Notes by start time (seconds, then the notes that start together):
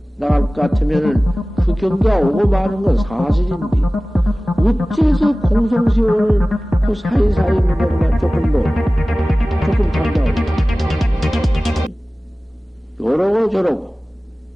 0.30 F3, kick, closed hi-hat
0.40 G#3, closed hi-hat
0.51 closed hi-hat
0.62 F3, closed hi-hat
0.72 G#3, kick, closed hi-hat
0.94 F3, closed hi-hat
1.05 G#3, closed hi-hat
1.15 kick, closed hi-hat
1.26 F3, closed hi-hat
1.37 G#3, closed hi-hat
1.47 closed hi-hat
1.58 F3, kick, closed hi-hat
1.69 G#3, closed hi-hat
1.80 closed hi-hat
1.90 F3, closed hi-hat
2.01 G#3, kick, closed hi-hat
2.12 closed hi-hat
2.22 F3, closed hi-hat
2.33 G#3, closed hi-hat
2.44 kick, closed hi-hat
2.55 F3, closed hi-hat
2.65 G#3, closed hi-hat
2.76 closed hi-hat
2.87 F3, kick, closed hi-hat
2.97 G#3, closed hi-hat
3.08 closed hi-hat
3.19 F3, closed hi-hat
3.30 G#3, kick, closed hi-hat
3.40 closed hi-hat
3.51 F3, closed hi-hat
3.62 G#3, closed hi-hat
3.72 kick, closed hi-hat
3.83 F3, closed hi-hat
3.94 G#3, closed hi-hat
4.05 closed hi-hat
4.15 F3, kick, closed hi-hat
4.26 G#3
4.37 closed hi-hat
4.47 F3, closed hi-hat
4.58 G#3, kick, closed hi-hat
4.69 closed hi-hat
4.80 F3, closed hi-hat
4.90 G#3, closed hi-hat
5.01 kick, closed hi-hat
5.12 F3, closed hi-hat
5.22 G#3, closed hi-hat
5.33 closed hi-hat
5.44 F3, kick, closed hi-hat
5.55 G#3, closed hi-hat
5.65 closed hi-hat
5.76 F3, closed hi-hat
5.87 G#3, kick, closed hi-hat
5.98 closed hi-hat
6.08 F3, closed hi-hat
6.19 G#3, closed hi-hat
6.30 kick, closed hi-hat
6.40 F3, closed hi-hat
6.51 G#3, closed hi-hat
6.62 closed hi-hat
6.72 F3, kick, closed hi-hat
6.83 G#3, closed hi-hat
6.94 closed hi-hat
7.05 F3, closed hi-hat
7.15 D#3 G3 A#3 G4 A#4, kick, closed hi-hat
7.26 D#2, closed hi-hat
7.37 D#2 D#3, closed hi-hat
7.47 D#2 A#3, closed hi-hat
7.58 kick, closed hi-hat
7.69 A#1 D#3
7.80 D#2 A#3, closed hi-hat
7.90 D#2, closed hi-hat
8.01 D#3, kick, closed hi-hat
8.12 D#2 A#3, closed hi-hat
8.22 D#2, closed hi-hat
8.33 D#2 D#3, closed hi-hat
8.44 A#3, kick, closed hi-hat
8.55 D#2, closed hi-hat
8.65 D#2 D#3, closed hi-hat
8.76 D#2 A#3, closed hi-hat
8.87 kick, closed hi-hat
8.97 D#2 D#3, closed hi-hat
9.08 D#2 A#3, closed hi-hat
9.19 D#2, closed hi-hat
9.30 D#3, kick, closed hi-hat
9.40 A#1 A#3, closed hi-hat
9.51 D#2, closed hi-hat
9.62 D#2 D#3, closed hi-hat
9.72 A#3, kick, closed hi-hat
9.83 D#2, closed hi-hat
9.94 D#2 D#3, closed hi-hat
10.05 D#2 A#3, closed hi-hat
10.15 kick, closed hi-hat
10.26 D#2 D#3, closed hi-hat
10.37 D#2 A#3, closed hi-hat
10.47 D#2, closed hi-hat
10.58 D#3 C5, kick, closed hi-hat
10.69 D#2 A#3, closed hi-hat
10.80 D#2, closed hi-hat
10.90 D#2 D#3, closed hi-hat
11.01 A#3, kick, closed hi-hat
11.12 A#1
11.22 D#2 D#3, closed hi-hat
11.33 D#2 A#3, closed hi-hat
11.44 kick, closed hi-hat
11.55 D#2 D#3, closed hi-hat
11.65 D#2 A#3, closed hi-hat
11.76 D#2, closed hi-hat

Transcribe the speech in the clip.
나갈 것 같으면은 그 경계가 오고 마는 건 사실인데, 어째서 공성시원을 그 사이사이 묻어고만 조금 놀고, 조금 잠자울고, 요러고 저러고,